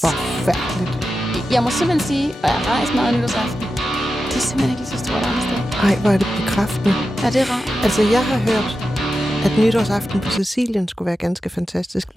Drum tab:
CC |x-x-x-x-x-x-x-x-|x-x-x-x-x-x-x-x-|x-x-x-x-x-x-x-x-|x-x-x-x-x-x-----|
SD |----o------oo---|----o-------o---|----o-------o---|----o-------o---|
T1 |----------------|----------------|----------------|-------------o--|
T2 |----------------|----------------|----------------|--------------o-|
FT |----------------|----------------|----------------|---------------o|
BD |o--o--o-o------o|o------o-------o|o--o--o-o------o|o------o--------|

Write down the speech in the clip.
Forfærdeligt. Jeg må simpelthen sige, og jeg rejser meget nytårsaften, det er simpelthen ikke lige så stort andre steder. Ej, hvor er det bekræftende. Ja, det er rart. Altså, jeg har hørt, at nytårsaften på Sicilien skulle være ganske fantastisk.